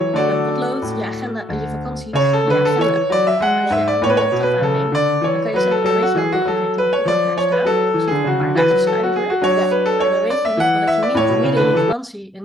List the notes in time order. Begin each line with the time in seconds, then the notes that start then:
Already playing: C#5
0.00 E3
0.13 D3 A3 D4 F#4 A4 D5
0.82 A2
1.49 D2
2.13 C#3 C#5
2.33 A4
2.48 D3 B4
2.65 A4
2.78 E3 C#5
3.10 F#3 D5
3.27 E5
3.40 G#3 F#5
3.70 G#2 E5
3.88 D5
4.02 A2 C#5
4.10 B4
4.17 C#5
4.32 B2
4.43 B4
4.61 C#3 A4
4.92 D3 D5
5.21 E3 C#5
5.54 F#3 B4
5.71 A4
5.84 F#3 A4
6.02 F#4
6.15 E3 G#4
6.32 F#4
6.45 F#3 A4
6.78 B4
6.93 C#5
7.05 F3 D5
7.38 C#5
7.52 B4
7.65 F#3 A4
7.94 E3
8.07 D3 G#4
8.24 C#3 F#4
8.41 D3
8.55 E3 B4
8.70 F#3
8.87 A4
9.03 F#4
9.16 G#4
9.30 F#4
9.41 F#3 D4 C#5
9.71 B4
9.86 A4
10.00 C#5
10.30 D5
10.45 E5
10.57 E3 F#5
10.87 E5
11.03 D5
11.14 A2 E4 C#5
11.29 B2
11.44 C#3
11.57 D3 B4
11.74 E3 A4
11.88 G3